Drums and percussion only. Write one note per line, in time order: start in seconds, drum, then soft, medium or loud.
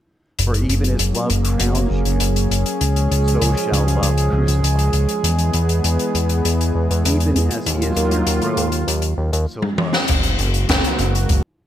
0.39 closed hi-hat loud
0.54 closed hi-hat soft
0.69 closed hi-hat medium
0.84 closed hi-hat soft
0.99 closed hi-hat loud
1.15 closed hi-hat soft
1.30 closed hi-hat medium
1.45 closed hi-hat medium
1.60 closed hi-hat loud
1.75 closed hi-hat soft
2.05 closed hi-hat medium
2.20 closed hi-hat loud
2.36 closed hi-hat medium
2.51 closed hi-hat medium
2.66 closed hi-hat soft
2.81 closed hi-hat medium
2.96 closed hi-hat medium
3.12 closed hi-hat medium
3.28 closed hi-hat medium
3.42 closed hi-hat loud
3.57 closed hi-hat soft
3.73 closed hi-hat medium
3.88 closed hi-hat soft
4.03 closed hi-hat medium
4.18 closed hi-hat medium
4.48 closed hi-hat medium
4.64 closed hi-hat medium
4.79 closed hi-hat medium
4.93 closed hi-hat medium
5.09 closed hi-hat soft
5.24 closed hi-hat loud
5.38 closed hi-hat soft
5.53 closed hi-hat medium
5.69 closed hi-hat medium
5.84 closed hi-hat medium
5.99 closed hi-hat medium
6.15 closed hi-hat medium
6.29 closed hi-hat soft
6.45 closed hi-hat loud
6.61 closed hi-hat medium
6.91 closed hi-hat medium
7.05 closed hi-hat loud
7.20 closed hi-hat medium
7.36 closed hi-hat medium
7.51 closed hi-hat medium
7.66 closed hi-hat medium
7.82 closed hi-hat medium
7.96 closed hi-hat medium
8.11 closed hi-hat medium
8.27 closed hi-hat medium
8.42 closed hi-hat soft
8.57 closed hi-hat medium
8.72 closed hi-hat medium
8.88 closed hi-hat medium
9.02 closed hi-hat soft
9.33 closed hi-hat medium
9.62 high tom soft
9.78 mid tom medium
9.93 snare medium
10.08 kick loud
10.08 closed hi-hat loud
10.08 crash loud
10.23 closed hi-hat medium
10.39 closed hi-hat medium
10.54 closed hi-hat medium
10.69 kick loud
10.69 snare loud
10.69 closed hi-hat loud
10.84 closed hi-hat medium
10.99 closed hi-hat medium
11.15 closed hi-hat medium
11.29 kick loud
11.29 closed hi-hat medium